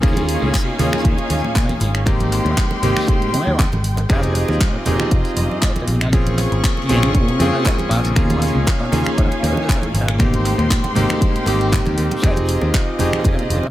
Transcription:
0.02 D#2 A#3 C#4 D#4 F4 G#4 C#5 F5 G#5, finger snap, kick, closed hi-hat
0.16 closed hi-hat, muted conga, high conga
0.29 open hi-hat
0.42 C#2
0.54 kick, clap, closed hi-hat, muted conga, high conga
0.78 D#2 A#3 C#4 F4 G#4, open hi-hat, muted conga, low conga
0.93 finger snap, high conga
1.04 D#2, kick, closed hi-hat
1.18 closed hi-hat, muted conga
1.30 D#2, open hi-hat, high conga
1.44 muted conga
1.55 kick, clap, closed hi-hat
1.69 closed hi-hat, high conga
1.80 G#1, open hi-hat, muted conga
1.95 finger snap, closed hi-hat
2.06 G#3 A#3 C4 D#4 G4 G5 C6, finger snap, kick, closed hi-hat, muted conga
2.20 closed hi-hat, high conga
2.32 clap, open hi-hat
2.45 D#2, closed hi-hat, muted conga
2.57 kick, clap, closed hi-hat, high conga
2.71 muted conga
2.82 G#1 A#3 C4 D#4 G4, open hi-hat, low conga
2.97 finger snap, closed hi-hat, high conga
3.07 kick, closed hi-hat, muted conga
3.22 closed hi-hat
3.33 open hi-hat, muted conga, high conga
3.47 D#2
3.59 kick, clap, closed hi-hat
3.72 G#1, closed hi-hat, muted conga, high conga
3.84 open hi-hat
3.97 closed hi-hat, muted conga
4.09 F1 C4 D#4 F4 G4 G#4 D#5, finger snap, kick, closed hi-hat
4.23 closed hi-hat, muted conga, high conga
4.35 open hi-hat
4.48 D#2, muted conga
4.60 kick, clap, closed hi-hat, high conga
4.86 F1 C4 D#4 G4 G#4, open hi-hat, muted conga, low conga
5.00 finger snap, high conga
5.11 F1, kick, closed hi-hat, muted conga
5.25 closed hi-hat
5.36 F1, open hi-hat, high conga
5.51 muted conga
5.62 kick, clap, closed hi-hat
5.76 closed hi-hat, muted conga, high conga
5.87 A#1, open hi-hat
6.01 finger snap, closed hi-hat
6.12 A#3 C4 C#4 F4 G#4 C#6, finger snap, kick, closed hi-hat, muted conga
6.27 closed hi-hat, high conga
6.38 clap, open hi-hat, muted conga
6.52 G#1, closed hi-hat
6.63 kick, clap, closed hi-hat, high conga
6.77 muted conga
6.89 A#1 C4 C#4 F4 G#4, open hi-hat, low conga
7.02 finger snap, closed hi-hat, muted conga, high conga
7.14 F1, kick, closed hi-hat
7.28 muted picked electric bass stroke, closed hi-hat
7.39 F2 C4 C#4 F4 G#4, open hi-hat, muted conga, high conga
7.65 kick, clap, closed hi-hat, muted conga
7.79 closed hi-hat, high conga
7.91 A#1, open hi-hat
8.04 A#1, closed hi-hat, muted conga
8.15 D#2 A#3 C#4 D#4 F4 G#4 C#5 F5 G#5, finger snap, kick, closed hi-hat
8.30 closed hi-hat, muted conga, high conga
8.42 open hi-hat
8.55 C#2
8.67 kick, clap, closed hi-hat, muted conga, high conga
8.92 D#2 A#3 C#4 F4 G#4, open hi-hat, muted conga, low conga
9.06 finger snap, high conga
9.18 D#2, kick, closed hi-hat
9.31 closed hi-hat, muted conga
9.43 D#2, open hi-hat, high conga
9.57 muted conga
9.69 kick, clap, closed hi-hat
9.82 closed hi-hat, high conga
9.94 G#1, open hi-hat, muted conga
10.08 finger snap, closed hi-hat
10.18 G#3 A#3 C4 D#4 G4 G5 C6, finger snap, kick, closed hi-hat, muted conga
10.33 closed hi-hat, high conga
10.45 clap, open hi-hat
10.58 D#2, closed hi-hat, muted conga
10.70 kick, clap, closed hi-hat, high conga
10.84 closed hi-hat, muted conga
10.95 G#1 A#3 C4 D#4 G4, open hi-hat, low conga
11.09 finger snap, closed hi-hat, high conga
11.21 kick, closed hi-hat, muted conga
11.35 muted picked electric bass stroke, closed hi-hat
11.46 G#1 A#3 C4 D#4 G4, open hi-hat, muted conga, high conga
11.61 closed hi-hat
11.72 kick, clap, closed hi-hat
11.86 D#2, closed hi-hat, muted conga, high conga
11.98 D#2, open hi-hat
12.11 closed hi-hat, muted conga
12.22 F1 C4 D#4 F4 G4 G#4 D#5, finger snap, kick, closed hi-hat
12.36 closed hi-hat, muted conga, high conga
12.49 open hi-hat
12.61 D#2, muted conga
12.74 kick, clap, closed hi-hat, high conga
12.99 F1 C4 D#4 G4 G#4, open hi-hat, muted conga, low conga
13.13 finger snap, high conga
13.24 F1, kick, closed hi-hat, muted conga
13.39 closed hi-hat
13.50 F1, open hi-hat, high conga
13.63 muted conga

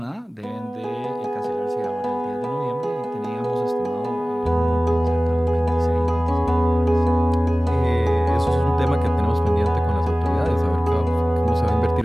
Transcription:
0.43 B3
0.84 G#4
1.04 B3
1.24 G#4
1.44 B3
1.84 G#4
2.04 B3
2.44 B3
2.83 G#4
3.04 B3
3.24 G#4
3.44 B3
3.85 G#4
4.04 B3
4.45 E2 B3
4.87 G#4
5.07 B3
5.47 G#4
5.67 B3
6.08 G#4
6.28 C#4
6.47 E2 B3
6.87 G#4
7.07 B3
7.47 G#4
7.67 B3
8.06 G#4
8.27 C#4
8.46 E2 B3
8.86 G#4
9.06 B3
9.47 G#4
9.66 B3
10.06 G#4
10.26 C#4
10.46 E2 B3
10.86 G#4
11.07 B3
11.48 G#4
11.68 B3

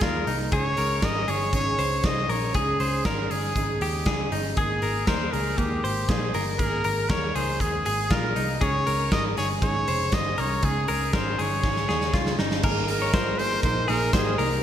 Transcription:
0.00 D#2 G#3 A#3 D#4 F4 G#4 A#4, kick, snare, closed hi-hat
0.27 C2 A#3 D#4 G#4, open hi-hat
0.52 C#2 C#3 G#3 C#4 D#4 G#4 C#5, kick, closed hi-hat
0.77 C#2 A#4, open hi-hat
1.02 G#1 C#4 D#4 G#4 A#4 D#5, kick, snare, closed hi-hat
1.28 G1 G#4 C#5, open hi-hat
1.53 G#1 C#3 G#3 C#4 D#4 G#4 C#5, kick, closed hi-hat
1.78 C#2 C5, open hi-hat
2.03 C2 G#3 C#4 D#4 G#4 D#5, kick, snare, closed hi-hat
2.28 A#1 C#4 D#4 G#4 A#4 C#5, open hi-hat
2.54 C#2 C#3 G#3 C#4 D#4 G#4, kick, closed hi-hat
2.80 C#2 C5, open hi-hat
3.05 G#1 G#3 C#4 D#4 G#4 A#4, kick, snare, closed hi-hat
3.31 G1 G#4, open hi-hat
3.56 G#1 C#3 G#3 C#4 D#4 G#4, kick, closed hi-hat
3.80 D#2 G4, open hi-hat
4.06 C#2 G#3 C#4 D#4 G#4, kick, snare, closed hi-hat
4.31 G1 C#4 D#4 G#4, open hi-hat
4.57 G#1 G#3 A#3 D#4 G#4, kick, closed hi-hat
4.82 G#1 A#4, open hi-hat
5.07 D#2 G#3 A#3 D#4 G#4 A#4 C5, kick, snare, closed hi-hat
5.32 C#2 G#4 A#4, open hi-hat
5.57 D#2 G#3 A#3 D#4 G4, kick, closed hi-hat
5.84 G#1 C5, open hi-hat
6.08 A#1 G#3 A#3 D#4 G#4, kick, snare, closed hi-hat
6.33 G1 A#3 D#4 G#4 A#4, open hi-hat
6.58 G#1 G#3 A#3 D#4 G#4 A#4, kick, closed hi-hat
6.84 G#1 A#4, open hi-hat
7.10 D#2 G#3 A#3 D#4 G#4 A#4 C#5, kick, snare, closed hi-hat
7.35 C#2 A#3 D#4 G#4 C5, open hi-hat
7.60 D#2 G#3 A#3 D#4 G#4, kick, closed hi-hat
7.86 G#1 G#4, open hi-hat
8.10 A#1 G#3 A#3 D#4 F4 G#4 A#4, kick, snare, closed hi-hat
8.36 C2 A#3 D#4 G#4, open hi-hat
8.60 C#2 C#3 G#3 C#4 D#4 G#4 C#5, kick, closed hi-hat
8.87 C#2 A#4, open hi-hat
9.12 G#1 G#3 D#4 G#4 A#4 D#5, kick, snare, closed hi-hat
9.37 G1 G#4 C#5, open hi-hat
9.62 G#1 C#3 G#3 C#4 D#4 G#4 C#5, kick, closed hi-hat
9.88 F1 C5, open hi-hat
10.12 G1 C#4 D#4 G#4 D#5, kick, snare, closed hi-hat
10.37 C2 C#4 D#4 G#4 A#4 C#5, open hi-hat
10.62 C#2 C#3 G#3 C#4 D#4 G#4, kick, closed hi-hat
10.88 C#2 A#4, open hi-hat
11.13 G#1 G#3 C#4 D#4 G#4 A#4 C5, kick, snare, closed hi-hat
11.38 G1 C#4 D#4 G#4 C#5, open hi-hat
11.63 G#1 C#3 G#3 C#4 D#4 G#4, kick, snare
11.76 snare
11.89 D#2 G#4, snare
12.01 snare
12.13 C#2 G#3 C#4 D#4 F4 G#4, kick, snare
12.26 snare
12.38 G1 C#4 D#4 G#4, snare
12.51 snare
12.63 G#1 G#3 A#3 D#4 G#4 A#4, kick, crash
12.88 A#3 D#4 G#4 A#4, open hi-hat
13.02 C#5
13.12 G#3 A#3 D#4 F4 G#4 C5, kick, snare, closed hi-hat
13.38 A#3 D#4 G#4 A#4 C5, open hi-hat
13.61 A#1 G#3 A#3 D#4 G#4 A#4 C5, kick, closed hi-hat
13.87 A#1 A#3 D#4 G#4 A#4, open hi-hat
14.11 G#1 G#3 A#3 D#4 G4 G#4 C5, kick, snare, closed hi-hat
14.16 G#4
14.37 C2 A#3 D#4 G#4 A#4, open hi-hat

